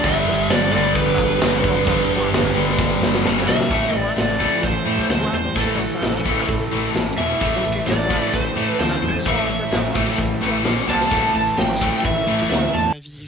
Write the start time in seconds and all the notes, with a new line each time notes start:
Already playing: D4
0.03 G1 G2 D3 G3 E5, kick, crash
0.27 G1, crash
0.49 G1 D5, snare, crash
0.71 G1 G2 D3 G3 D5, crash
0.94 G1 B4, kick, crash
1.18 G1, kick, crash
1.40 G1 G2 D3 G3, snare, crash
1.54 snare
1.64 G1, kick, crash
1.85 G1 G2 D3 G3, kick, crash
2.09 G1, crash
2.32 G1, snare, crash
2.54 G1 G2 D3 G3, crash
2.68 snare
2.79 G1, kick, snare
3.02 G1, snare
3.15 snare
3.23 G1 G2 D3 G3, snare
3.47 B1 E5, snare
3.61 snare
3.70 A1 A2 E3 A3, kick, open hi-hat
3.93 A1 A2 E3, open hi-hat
3.97 D5
4.16 A1 A2 E3 D5, snare, open hi-hat
4.39 A2 E3 A3, kick, open hi-hat
4.62 A1 A2 E3 C5, kick, open hi-hat
4.85 A2 E3 A3, open hi-hat
5.09 D2 A2 E3 C5, snare, open hi-hat
5.22 snare
5.32 E2 A2 E3 C5, open hi-hat
5.55 A1 A2 E3 A3 A4, kick, open hi-hat
5.79 A2 E3, open hi-hat
6.02 A1 A2 E3, snare, open hi-hat
6.25 A1 A2 E3 A3, kick, open hi-hat
6.49 A1 A2 E3, kick, open hi-hat
6.71 A1 A2 E3 A3, open hi-hat
6.95 A1 A2 E3, snare, open hi-hat
7.17 E1 E2 B2 E3 E5, open hi-hat
7.40 A1 A2 E3 A3, kick, open hi-hat
7.63 A1 A2 E3, open hi-hat
7.86 A1 A2 E3 D5, snare, open hi-hat
8.09 A2 E3 A3, kick, open hi-hat
8.33 A1 A2 E3 C5, kick, open hi-hat
8.55 A2 E3 A3, open hi-hat
8.79 D2 A2 E3 C5, snare, open hi-hat
8.92 snare
9.02 E2 A2 E3, open hi-hat
9.25 A1 A2 E3 A3 E5, kick, open hi-hat
9.49 A2 E3, open hi-hat
9.71 A1 A2 E3, snare, open hi-hat
9.94 A1 A2 E3 A3, kick, open hi-hat
10.17 A1 A2 E3, kick, open hi-hat
10.41 A1 A2 E3 A3, open hi-hat
10.64 A#1 A#2 F3 A#3, snare, open hi-hat
10.77 snare
10.87 C2 C3 G3 C4 A5, snare
11.01 snare
11.10 A1 A2 E3 A3, kick, open hi-hat
11.34 A1 A2 E3 A5, open hi-hat
11.57 A1 A2 E3 G5, snare, open hi-hat
11.81 A2 E3 A3, kick, open hi-hat
12.05 A1 A2 E3 E5, kick, open hi-hat
12.27 A2 E3 A3, open hi-hat
12.51 D2 A2 E3 E5, snare, open hi-hat
12.64 snare
12.74 E2 A2 E3 A5, open hi-hat